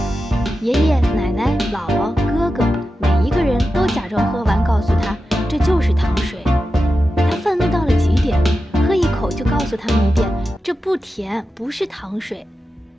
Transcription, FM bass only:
Already playing: G1
0.31 A#1
0.74 D2
1.03 A1
1.46 G1
1.88 G1
2.17 G1
2.60 A#1
3.03 D2
3.31 A1
3.74 G1
4.17 G1
4.46 D2
4.88 E2
5.31 A1
5.60 D2
6.03 C2
6.46 C2
6.74 D2
7.17 F2
7.60 A1
7.88 E2
8.31 D2
8.74 D2
9.03 G1
9.45 A#1
9.89 D2
10.17 A1

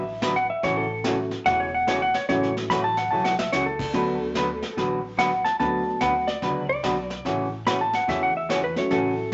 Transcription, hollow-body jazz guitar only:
0.22 D3 F#3 B3 F#4 B4
0.63 C#3 E3 A3 C#4 F#4
1.04 C#3 E3 A3 C#4 F#4
1.45 C#3 E3 A3 C#4 F#4
1.87 C#3 E3 A3 C#4 F#4
2.29 C#3 E3 A3 C#4 F#4
2.70 C#3 E3 A3 C#4 F#4
3.11 C#3 E3 A3 C#4 F#4
3.53 C#3 E3 A3 C#4 F#4
3.94 D3 F#3 B3 F#4 B4
4.36 D3 F#3 B3 F#4 B4
4.77 D3 F#3 B3 F#4 B4
5.17 D3 F#3 B3 F#4 B4
5.59 D3 F#3 B3 F#4 B4
6.01 D3 F#3 B3 F#4 B4
6.42 D3 F#3 B3 F#4 B4
6.83 D3 F#3 B3 F#4 B4
7.25 C#3 E3 A3 C#4 F#4
7.67 C#3 E3 A3 C#4 F#4
8.08 C#3 E3 A3 C#4 F#4
8.49 C#3 E3 A3 C#4 F#4
8.91 C#3 E3 A3 C#4 F#4

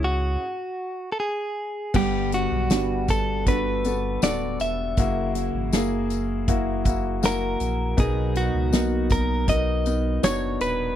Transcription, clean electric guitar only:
0.04 F#4
1.12 A4
1.20 G#4
1.96 G4
2.34 F#4
3.10 A4
3.48 B4
4.24 D5
4.61 E5
7.26 A#4
8.00 G#4
8.37 F#4
9.12 A#4
9.49 D#5
10.24 C#5
10.61 B4

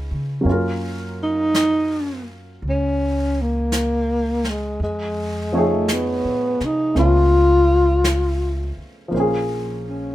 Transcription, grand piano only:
Already playing: G#3 C#4 D#4 F4 B4
0.41 F#3 A#3
0.46 C#4 F4
0.52 A#4
5.52 F3 A3 D#4 C#5
5.57 G#4
6.95 A3 B3 C#4 F4
9.08 F3 A#3
9.14 C#4 C5
9.20 G#4

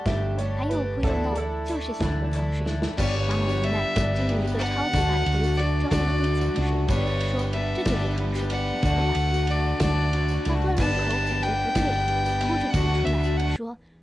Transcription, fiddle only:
2.98 C#5
3.64 E5
4.59 F#5
5.57 D5
5.89 D5
6.88 C#5
7.53 E5
8.50 F#5
9.51 D5
9.82 D5
10.79 A5
11.43 G5
12.71 F#5
13.04 E5
13.37 F#5

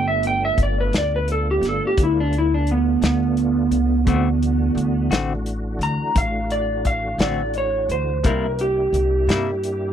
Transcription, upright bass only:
Already playing: G1
0.58 G1
0.92 D2
1.61 G1
1.97 D2
3.02 D2
3.71 C#2
4.07 D2
4.75 D2
5.10 A1
5.79 D2
6.15 A1
7.18 A1
7.89 D2
8.25 C2
8.93 C2
9.27 G2

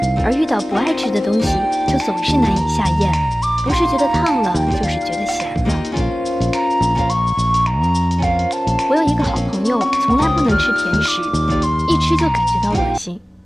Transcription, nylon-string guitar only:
Already playing: C4 D#4 F4 A#4 F5
0.16 C4 D#4 F4 A#4 D5
0.71 C4 D#4 F4
0.76 A#4 C5
1.39 A#3 D#4 F4
1.45 G4 D5
2.42 A#3 D#4 F4 G4 D5
3.66 A#3 D#4 F4
3.71 G4 F5
4.67 A#3 D#4 F4
4.72 G4 D5
5.65 A#3 D#4 F4 G4 D#5
5.92 C#4 F4 A#4
5.97 C5 F5
6.95 C#4 F4 A#4 C5 F5
8.18 C#4 F4 A#4
8.24 C5 F5
9.20 C#4 F4 A#4
9.25 C4 F5
10.18 C#4 F4 A#4 C5 G5
10.44 A#3 D#4 F4
10.50 G4 D5
11.47 A#3 D#4 F4 G4 D5
12.70 A#3 D#4 F4
12.76 G4 F5

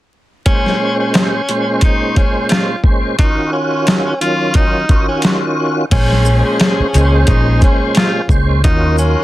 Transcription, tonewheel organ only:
0.45 A#2 G#3 C#4 C5
1.48 A#2 G#3 C#4 C5
2.83 A#2 G#3 C#4 C5
3.18 D#3 C#4 F4 F#4
4.20 D#3 F#3 C#4 F4
4.89 D#3 C#4 F4 F#4
5.91 A#2 G#3 C#4 C5
6.94 A#2 G#3 C#4 C5
8.29 A#2 G#3 C#4 C5
8.63 D#3 C#4 F4 F#4

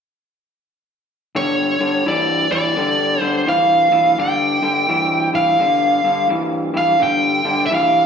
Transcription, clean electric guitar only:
1.35 G2 D3
1.81 G2 D3
2.06 G2 E3
2.52 G2 E3
2.77 G2 D3
3.21 G2 D3
3.47 G2 E3
3.91 G2 E3
4.18 G2 D3
4.62 G2 D3
4.89 G2 E3
5.33 G2 E3
5.59 G2 D3
6.04 G2 D3
6.29 G2 E3
6.74 G2 E3
7.00 G2 D3
7.45 G2 D3
7.71 G2 E3

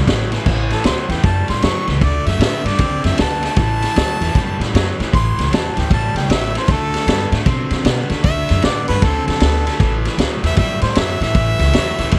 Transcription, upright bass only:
0.07 A1
0.46 A1
0.85 D2
1.09 E2
1.24 F#2
1.49 A2
1.63 F#2
1.88 C#2
2.01 D2
2.26 F#2
2.39 A2
2.64 G2
2.79 D2
3.04 F#2
3.19 D2
3.57 A1
3.97 D2
4.21 E2
4.35 F#2
4.60 A2
4.74 F#2
5.00 A2
5.13 A1
5.38 C#2
5.52 E2
5.77 D2
5.90 A1
6.15 C#2
6.29 A1
6.68 D2
7.07 G2
7.32 A2
7.46 B2
7.71 D3
7.85 B2
8.10 D3
8.24 D2
8.50 F#2
8.64 A2
8.89 G2
9.02 D2
9.28 F#2
9.41 D2
9.80 A1
10.18 D2
10.43 E2
10.57 F#2
10.82 A2
10.96 F#2
11.20 A2
11.35 A1
11.59 C#2
11.74 E2
11.99 D2
12.13 A1

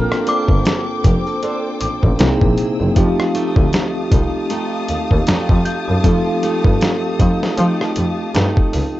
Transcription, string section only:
Already playing: A4 C5 G5 D6
2.20 G#4 E6
2.96 G4 F5 A5 D#6

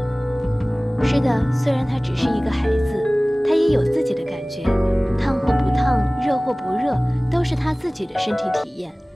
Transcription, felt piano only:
Already playing: D3 B3 C#4 A4
0.98 D3 B3 C#4 A4
2.18 E3 B3
2.23 C#3 G#5
4.64 F#3 A#3 E4 G4
5.42 D3 B3
5.47 C#4 A4
8.15 C#5 F#5
8.30 B4 E5
8.54 A4 D5

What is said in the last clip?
是的，虽然他只是一个孩子，他也有自己的感觉，烫或不烫，热或不热，都是他自己的身体体验。